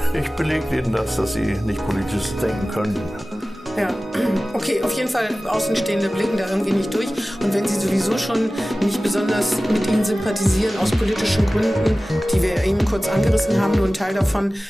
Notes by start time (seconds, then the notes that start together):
Already playing: C#2 C#3 C#4 G#4 B4 D#5 G#5 D#6
0.03 closed hi-hat, tambourine, cabasa
0.14 C#3 C#4 G#4 B4 F5, closed hi-hat, tambourine, cabasa
0.27 closed hi-hat, tambourine
0.38 closed hi-hat, cabasa
0.50 C#3 C#4 G#4 B4 D#5, closed hi-hat, tambourine, cabasa
0.61 C#4 G#4 B4 F5, closed hi-hat, tambourine, cabasa
0.73 closed hi-hat, tambourine
0.85 B1 B3, closed hi-hat, cabasa
0.97 finger snap, closed hi-hat, tambourine, cabasa
1.07 B2 D#4 F#4 A#4 B4 F#5, closed hi-hat, tambourine, cabasa
1.21 closed hi-hat, tambourine
1.32 closed hi-hat, cabasa
1.44 closed hi-hat, tambourine, cabasa
1.55 closed hi-hat, tambourine, cabasa
1.68 closed hi-hat, tambourine
1.75 B2 D#4 A#4 B4 C#5 G#5, closed hi-hat, cabasa
1.91 finger snap, closed hi-hat, tambourine, cabasa
2.01 B2 D#4 A#4 B4 F#5, closed hi-hat, tambourine, swell, cabasa
2.14 closed hi-hat, tambourine
2.25 finger snap, closed hi-hat, cabasa
2.37 B2 D#4 A#4 B4 D#5, closed hi-hat, tambourine, cabasa
2.49 B2 D#4 A#4 B4 F#5, closed hi-hat, tambourine, cabasa
2.61 closed hi-hat, tambourine
2.72 closed hi-hat, cabasa
2.85 finger snap, closed hi-hat, tambourine, cabasa
2.96 G#1 G#2 G#3 D#4 F#4 G#4 B4 D#6, snare, closed hi-hat, riser, cabasa
3.08 closed hi-hat, cabasa
3.19 open hi-hat, cabasa
3.31 G#2 D#5 A#5, closed hi-hat, cabasa
3.42 snare, closed hi-hat, cabasa
3.55 closed hi-hat
3.66 G#2 G#3 D#4 F#4 C#5, open hi-hat, cabasa
3.78 F#1, closed hi-hat, cabasa
3.89 G#2 G#3 D#4 F#4 B4, snare, closed hi-hat, cabasa
4.02 G#1, closed hi-hat
4.13 C#5, open hi-hat, cabasa
4.25 G#1 G#2 G#3 D#4 F#4 A#4, closed hi-hat, cabasa
4.36 C#2 G#3 D#4 F#4 B4, snare, closed hi-hat, cabasa
4.49 closed hi-hat
4.60 D#2 D#4 A#4, open hi-hat, cabasa
4.72 A#4, closed hi-hat, cabasa
4.83 D#2 D#3 A#3 D#4 F#4 C#5, snare, closed hi-hat, cabasa
4.96 closed hi-hat, cabasa
5.03 A#4
5.07 F5, open hi-hat, cabasa
5.19 D#1, closed hi-hat, cabasa
5.30 snare, closed hi-hat, cabasa
5.42 closed hi-hat
5.53 D#3 A#3 D#4 F#4 C#5 D#5, open hi-hat, cabasa
5.66 C#2, closed hi-hat, cabasa
5.77 D#3 A#3 D#4 F#4 C#5, snare, closed hi-hat, cabasa
5.89 D#1, closed hi-hat
6.00 A#4, open hi-hat, cabasa
6.13 D#1 D#3 A#3 D#4 F#4 A#4, closed hi-hat, cabasa
6.24 A#3 D#4 F#4 C#5, snare, closed hi-hat, cabasa
6.36 closed hi-hat
6.47 C#4, open hi-hat, cabasa
6.55 G#4
6.60 C#3 D#5, closed hi-hat, cabasa
6.71 C#2 C#3 B3 F4 G#4 C#5, snare, closed hi-hat, cabasa
6.83 closed hi-hat, cabasa
6.94 snare, open hi-hat, cabasa
7.07 C#3, closed hi-hat, cabasa
7.18 snare, closed hi-hat, cabasa
7.30 closed hi-hat
7.41 C#3 B3 F4 G#4 D#5, snare, open hi-hat, cabasa
7.53 B1, closed hi-hat, cabasa
7.64 C#3 B3 F4 G#4 C#5, snare, closed hi-hat, cabasa
7.77 C#2, closed hi-hat
7.88 snare, open hi-hat, cabasa
8.00 C#2 C#3 B3 F4 G#4 B4, closed hi-hat, cabasa
8.11 F2 B2 B3 F4 G#4 C#5, snare, closed hi-hat, cabasa
8.24 closed hi-hat
8.35 B1 B3, snare, open hi-hat, cabasa
8.47 closed hi-hat, cabasa
8.58 B1 B2 B3 F#4 A#4 D#5, snare, closed hi-hat, cabasa
8.71 snare, closed hi-hat, cabasa
8.82 snare, open hi-hat, cabasa
8.94 B2, snare, closed hi-hat, cabasa
9.05 snare, closed hi-hat, cabasa
9.17 snare, closed hi-hat
9.28 B2 B3 F#4 A#4 F#5, snare, open hi-hat, cabasa
9.41 F#1, snare, closed hi-hat, cabasa
9.52 B2 B3 F#4 A#4 D#5, snare, closed hi-hat, swell, cabasa
9.58 snare
9.64 B2, snare, closed hi-hat
9.70 snare
9.75 snare, open hi-hat, cabasa
9.81 snare
9.88 B2 B3 F#4 A#4 D#5, snare, closed hi-hat, cabasa
9.93 snare
10.45 G#1 G#2 G#3 D#4 F#4 G#4 B4 C#6, kick, closed hi-hat, tambourine, downlifter, cabasa
10.58 closed hi-hat, tambourine, cabasa
10.69 snare, open hi-hat, tambourine
10.76 D#5
10.81 G#2, tambourine, cabasa
10.92 kick, snare, closed hi-hat, tambourine, cabasa
11.04 closed hi-hat, tambourine, cabasa
11.10 A#5
11.16 G#2 G#3 D#4 F#4 C#5, finger snap, open hi-hat, tambourine
11.28 F#1, closed hi-hat, tambourine, cabasa
11.39 G#2 G#3 D#4 F#4 B4, kick, closed hi-hat, tambourine, cabasa
11.52 G#1, finger snap, closed hi-hat, tambourine, cabasa
11.63 C#5, open hi-hat, tambourine
11.75 G#1 G#2 G#3 D#4 F#4 A#4, closed hi-hat, tambourine, cabasa
11.86 C#2 G#3 D#4 F#4 B4, kick, snare, closed hi-hat, tambourine, cabasa
11.99 snare, closed hi-hat, tambourine, cabasa
12.10 D#2 D#4 A#4, open hi-hat, tambourine
12.22 A#4, finger snap, closed hi-hat, tambourine, cabasa
12.33 D#2 D#3 A#3 D#4 F#4 C#5, kick, closed hi-hat, tambourine, cabasa
12.39 A#4
12.46 closed hi-hat, tambourine, cabasa
12.56 kick, snare, open hi-hat, tambourine
12.69 D#1, closed hi-hat, tambourine, cabasa
12.79 kick, snare, closed hi-hat, tambourine, cabasa
12.93 F5, closed hi-hat, tambourine, cabasa
13.03 D#3 A#3 D#4 F#4 C#5 D#5, open hi-hat, tambourine
13.16 C#2, closed hi-hat, tambourine, cabasa
13.27 F#2 D#3 A#3 D#4 F#4 C#5, kick, closed hi-hat, tambourine, cabasa
13.39 finger snap, snare, closed hi-hat, tambourine, cabasa
13.50 A#2 A#4, open hi-hat, tambourine
13.62 D#3 A#3 D#4 F#4 A#4, snare, closed hi-hat, tambourine, cabasa
13.74 A#3 D#4 F#4 C#5, kick, snare, closed hi-hat, tambourine, cabasa
13.86 closed hi-hat, tambourine, cabasa
13.97 open hi-hat, tambourine
14.10 finger snap, closed hi-hat, tambourine, cabasa
14.21 C#2 C#3 B3 F4 G#4 C#5, kick, closed hi-hat, tambourine, cabasa
14.33 closed hi-hat, tambourine, cabasa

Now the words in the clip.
ich belege Ihnen das, dass Sie nicht politisches Denken können. Ja, okay, auf jeden Fall Außenstehende blicken da irgendwie nicht durch. Und wenn sie sowieso schon nicht besonders mit ihnen sympathisieren aus politischen Gründen, die wir eben kurz angerissen haben, nur ein Teil davon,